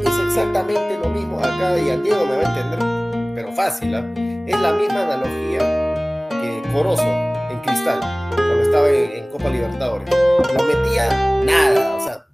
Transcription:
Already playing: upright bass G#1
0.00 nylon-string guitar G#3
0.06 bouzouki F4
0.35 nylon-string guitar G#3
0.68 nylon-string guitar G#3
0.75 bouzouki D#4
1.03 upright bass D#2, nylon-string guitar G#3
1.38 nylon-string guitar G#3
1.44 bouzouki F4
1.75 nylon-string guitar G#3
2.09 nylon-string guitar G#3, bouzouki G4
2.42 upright bass A#1, nylon-string guitar A#3, bouzouki F4
2.78 nylon-string guitar A#3, bouzouki A#4
3.13 nylon-string guitar A#3
3.46 nylon-string guitar A#3
3.82 upright bass F2, nylon-string guitar A#3
4.16 nylon-string guitar A#3
4.53 nylon-string guitar A#3, bouzouki G#4
4.88 nylon-string guitar A#3, bouzouki G4
5.24 upright bass D#2, nylon-string guitar D#3
5.60 nylon-string guitar A#3, bouzouki D#4
5.96 nylon-string guitar D#3
6.30 nylon-string guitar A#3, bouzouki C#4
6.63 upright bass A#1, nylon-string guitar D#3
6.98 nylon-string guitar A#3, bouzouki D#4
7.34 nylon-string guitar D#3
7.68 nylon-string guitar A#3, bouzouki G4
8.02 upright bass F2, nylon-string guitar F3, bouzouki F4
8.32 bouzouki A#4
8.37 nylon-string guitar C4, bouzouki G#4
8.72 nylon-string guitar F3
9.05 nylon-string guitar C4
9.39 upright bass C2, nylon-string guitar F3
9.74 nylon-string guitar C4
10.07 nylon-string guitar F3
10.11 bouzouki C5
10.40 nylon-string guitar C4, bouzouki A#4
10.49 bouzouki C5
10.59 bouzouki A#4
10.72 upright bass C2, nylon-string guitar C3
11.08 nylon-string guitar G3, bouzouki G4
11.42 nylon-string guitar C3
11.75 nylon-string guitar G3, bouzouki E4

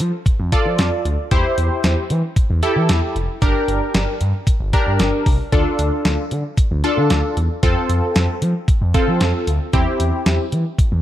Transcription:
0.00 analog synth bass F3, closed hi-hat
0.26 kick, closed hi-hat
0.39 analog synth bass F2
0.52 analog polysynth F4 A4 D5, kick, closed hi-hat
0.66 analog synth bass F3
0.79 analog synth bass F2, snare, closed hi-hat
1.05 analog synth bass D2, closed hi-hat
1.31 analog synth bass E2, analog polysynth E4 G4 C5, kick, closed hi-hat
1.58 analog synth bass E2, closed hi-hat
1.84 analog synth bass E2, snare, closed hi-hat
2.10 analog synth bass E3, closed hi-hat
2.36 kick, closed hi-hat
2.50 analog synth bass E2
2.63 analog polysynth E4 G4 A4, closed hi-hat
2.76 analog synth bass E3
2.89 analog synth bass E2, snare, closed hi-hat
3.15 analog synth bass F1, closed hi-hat
3.42 analog synth bass G1, analog polysynth D4 G4 A#4, kick, closed hi-hat
3.68 analog synth bass G1, closed hi-hat
3.94 analog synth bass G1, snare, closed hi-hat
4.21 analog synth bass G2, closed hi-hat
4.47 kick, closed hi-hat
4.60 analog synth bass G1
4.73 analog polysynth D4 G4 A#4, kick, closed hi-hat
4.87 analog synth bass G2
4.99 analog synth bass G1, snare, closed hi-hat
5.26 analog synth bass C2, kick, open hi-hat
5.52 analog synth bass D2, analog polysynth D4 F4 A4, kick, closed hi-hat
5.79 analog synth bass D2, closed hi-hat
6.05 analog synth bass D2, snare, closed hi-hat
6.31 analog synth bass D3, closed hi-hat
6.57 kick, closed hi-hat
6.71 analog synth bass D2
6.84 analog polysynth D4 F4 A4, closed hi-hat
6.97 analog synth bass D3
7.10 analog synth bass D2, snare, closed hi-hat
7.37 analog synth bass E2, closed hi-hat
7.63 analog synth bass F2, analog polysynth C4 F4 A4, kick, closed hi-hat
7.89 analog synth bass F2, closed hi-hat
8.16 analog synth bass F2, snare, closed hi-hat
8.42 analog synth bass F3, closed hi-hat
8.68 kick, closed hi-hat
8.81 analog synth bass F2
8.94 analog polysynth C4 F4 A4, kick, closed hi-hat
9.08 analog synth bass F3
9.21 analog synth bass F2, snare, closed hi-hat
9.47 analog synth bass D2, closed hi-hat
9.73 analog synth bass E2, analog polysynth C4 E4 G4, kick, closed hi-hat
10.00 analog synth bass E2, closed hi-hat
10.26 analog synth bass E2, snare, closed hi-hat
10.52 analog synth bass E3, closed hi-hat
10.79 kick, closed hi-hat
10.92 analog synth bass E2

